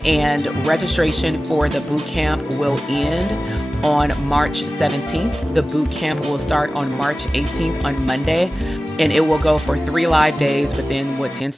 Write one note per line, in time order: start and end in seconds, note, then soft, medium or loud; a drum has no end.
0.00 0.10 F#1 medium
0.00 1.15 G3 medium
0.00 0.11 A3 medium
0.00 0.14 C4 medium
0.00 0.13 E4 medium
0.00 0.12 G4 medium
0.00 0.13 A4 medium
0.00 closed hi-hat medium
0.11 0.25 G1 loud
0.11 1.17 D3 medium
0.11 1.15 A#3 medium
0.11 1.17 A#3 medium
0.11 1.15 D4 medium
0.11 1.17 G4 medium
0.11 0.64 G4 medium
0.11 0.64 A#4 medium
0.11 kick loud
0.11 closed hi-hat medium
0.11 tambourine medium
0.38 0.45 G2 soft
0.38 closed hi-hat medium
0.38 tambourine medium
0.55 0.63 G2 medium
0.55 closed hi-hat medium
0.64 0.90 A#4 medium
0.64 0.90 D5 medium
0.64 snare loud
0.64 closed hi-hat medium
0.64 tambourine medium
0.82 0.86 C2 medium
0.91 1.05 C2 medium
0.91 1.07 A4 medium
0.91 1.07 C5 medium
0.91 kick loud
0.91 open hi-hat medium
0.91 tambourine medium
1.08 1.34 G4 medium
1.08 1.33 A#4 medium
1.08 kick medium
1.08 snare medium
1.08 closed hi-hat medium
1.17 1.40 D2 loud
1.17 4.33 C3 medium
1.17 2.23 F3 medium
1.17 2.23 A3 medium
1.17 2.21 C4 medium
1.17 2.23 D4 medium
1.17 2.22 E4 medium
1.17 2.22 F4 medium
1.17 2.23 A4 medium
1.17 kick loud
1.17 closed hi-hat medium
1.44 closed hi-hat medium
1.44 tambourine medium
1.61 1.69 D2 medium
1.61 kick medium
1.61 closed hi-hat medium
1.71 snare loud
1.71 closed hi-hat medium
1.71 tambourine loud
1.88 1.96 D3 medium
1.97 snare medium
1.97 open hi-hat medium
1.97 tambourine medium
2.14 2.22 B1 loud
2.14 closed hi-hat medium
2.23 2.38 C2 loud
2.23 4.34 G3 medium
2.23 3.29 A#3 medium
2.23 3.27 D4 medium
2.23 4.34 E4 medium
2.23 3.28 E4 medium
2.23 3.28 G4 medium
2.23 2.51 A#4 medium
2.23 kick loud
2.23 closed hi-hat medium
2.23 tambourine medium
2.50 2.57 C3 medium
2.50 closed hi-hat medium
2.50 tambourine medium
2.67 2.75 C3 loud
2.67 closed hi-hat medium
2.77 2.93 A5 medium
2.77 snare loud
2.77 closed hi-hat medium
2.77 tambourine medium
2.94 2.98 C2 soft
2.94 3.02 E5 medium
2.94 3.03 G5 medium
3.03 3.17 C2 medium
3.03 3.19 C5 medium
3.03 3.19 E5 medium
3.03 kick loud
3.03 open hi-hat medium
3.03 tambourine medium
3.20 3.30 A4 medium
3.20 3.46 C5 medium
3.20 kick medium
3.20 snare medium
3.20 closed hi-hat medium
3.29 3.44 A1 loud
3.29 4.35 A3 medium
3.29 4.34 C4 medium
3.29 4.34 E4 medium
3.29 4.34 G4 medium
3.29 4.35 A4 medium
3.29 closed hi-hat medium
3.47 3.55 A2 loud
3.57 kick loud
3.57 closed hi-hat medium
3.57 tambourine medium
3.73 3.81 A2 loud
3.73 kick medium
3.73 closed hi-hat medium
3.83 snare loud
3.83 closed hi-hat medium
3.83 tambourine loud
4.00 4.08 E1 medium
4.00 kick loud
4.10 4.23 F1 loud
4.10 kick medium
4.10 snare medium
4.10 open hi-hat medium
4.10 tambourine medium
4.26 4.35 F#1 medium
4.26 closed hi-hat medium
4.35 4.50 G1 loud
4.35 5.42 D3 medium
4.35 5.42 G3 medium
4.35 5.40 A#3 medium
4.35 5.42 A#3 medium
4.35 5.40 D4 medium
4.35 5.41 G4 medium
4.35 4.89 A#4 medium
4.35 kick loud
4.35 closed hi-hat medium
4.35 tambourine medium
4.62 4.70 G2 medium
4.62 closed hi-hat medium
4.62 tambourine medium
4.79 4.88 G2 loud
4.79 closed hi-hat medium
4.89 5.06 A#4 medium
4.89 5.05 D5 medium
4.89 snare loud
4.89 closed hi-hat medium
4.89 tambourine loud
5.06 5.10 C2 medium
5.06 5.16 D5 medium
5.06 5.16 F5 medium
5.16 5.30 C2 medium
5.16 5.32 C5 medium
5.16 5.32 E5 medium
5.16 kick loud
5.16 open hi-hat medium
5.16 tambourine medium
5.32 5.58 A#4 medium
5.32 5.58 D5 medium
5.32 kick medium
5.32 snare medium
5.32 closed hi-hat medium
5.42 5.64 D2 loud
5.42 8.58 C3 medium
5.42 6.48 F3 medium
5.42 6.48 A3 medium
5.42 6.46 C4 medium
5.42 6.48 D4 medium
5.42 5.94 E4 medium
5.42 5.95 F4 medium
5.42 5.95 A4 medium
5.42 kick loud
5.42 closed hi-hat medium
5.69 closed hi-hat medium
5.69 tambourine medium
5.86 5.94 D2 loud
5.86 kick medium
5.86 closed hi-hat medium
5.96 6.12 F4 medium
5.96 6.12 A4 medium
5.96 snare loud
5.96 closed hi-hat medium
5.96 tambourine loud
6.12 6.20 D3 medium
6.12 6.22 A4 medium
6.12 6.22 C5 medium
6.22 6.38 D5 medium
6.22 snare medium
6.22 open hi-hat medium
6.22 tambourine medium
6.39 6.47 B1 medium
6.39 6.65 F4 medium
6.39 6.64 A4 medium
6.39 closed hi-hat medium
6.47 6.62 C2 loud
6.47 9.64 G3 medium
6.47 7.54 A#3 medium
6.47 7.52 D4 medium
6.47 7.53 E4 medium
6.47 8.59 E4 medium
6.47 7.53 G4 medium
6.47 7.53 A#4 medium
6.47 kick loud
6.47 closed hi-hat medium
6.47 tambourine medium
6.75 6.82 C3 soft
6.75 closed hi-hat medium
6.75 tambourine medium
6.92 7.00 C3 loud
6.92 closed hi-hat medium
7.02 snare loud
7.02 closed hi-hat medium
7.02 tambourine medium
7.19 7.23 C2 soft
7.28 7.42 C2 medium
7.28 kick loud
7.28 open hi-hat medium
7.28 tambourine medium
7.45 kick medium
7.45 snare medium
7.45 closed hi-hat medium
7.54 7.77 A1 loud
7.54 8.60 A3 medium
7.54 8.58 C4 medium
7.54 8.59 E4 medium
7.54 8.59 G4 medium
7.54 8.60 A4 medium
7.54 closed hi-hat medium
7.81 kick loud
7.81 closed hi-hat medium
7.81 tambourine medium
7.98 8.06 A1 medium
7.98 kick medium
7.98 closed hi-hat medium
8.08 snare loud
8.08 closed hi-hat medium
8.08 tambourine loud
8.24 8.33 A2 loud
8.24 kick loud
8.34 snare medium
8.34 open hi-hat medium
8.34 tambourine medium
8.51 8.59 F#1 medium
8.51 closed hi-hat medium
8.60 8.75 G1 medium
8.60 10.71 D3 medium
8.60 9.64 A#3 medium
8.60 9.66 A#3 medium
8.60 9.65 D4 medium
8.60 9.66 G4 medium
8.60 9.65 G4 medium
8.60 9.66 A#4 medium
8.60 kick loud
8.60 closed hi-hat medium
8.60 tambourine medium
8.87 8.95 G2 soft
8.87 closed hi-hat medium
8.87 tambourine medium
9.04 9.13 G2 loud
9.04 closed hi-hat medium
9.14 snare loud
9.14 closed hi-hat medium
9.14 tambourine loud
9.31 9.35 C2 medium
9.41 9.54 C2 loud
9.41 kick loud
9.41 open hi-hat medium
9.41 tambourine medium
9.57 kick medium
9.57 snare medium
9.57 closed hi-hat medium
9.66 9.89 D2 loud
9.66 10.72 A3 medium
9.66 10.71 C4 medium
9.66 10.72 C4 medium
9.66 9.93 E4 medium
9.66 10.72 F4 medium
9.66 9.93 F4 medium
9.66 9.94 A4 medium
9.66 kick loud
9.66 closed hi-hat medium
9.94 closed hi-hat medium
9.94 tambourine medium
10.10 10.19 D2 medium
10.10 kick medium
10.10 closed hi-hat medium
10.20 snare loud
10.20 closed hi-hat medium
10.20 tambourine loud
10.37 10.45 D3 medium
10.37 10.47 F4 medium
10.37 10.46 A4 medium
10.47 10.63 A4 medium
10.47 10.63 C5 medium
10.47 snare medium
10.47 open hi-hat medium
10.47 tambourine medium
10.64 10.72 B1 medium
10.64 10.73 D5 medium
10.64 closed hi-hat medium
10.73 10.93 C2 loud
10.73 11.40 C3 medium
10.73 11.40 G3 medium
10.73 11.40 A#3 medium
10.73 10.92 E4 loud
10.73 11.40 E4 medium
10.73 10.93 G4 loud
10.73 10.93 A#4 loud
10.73 kick loud
10.73 snare loud
10.73 crash medium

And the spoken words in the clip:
and registration for the boot camp will end on March 17th. The boot camp will start on March 18th on Monday and it will go for three live days. But then what tends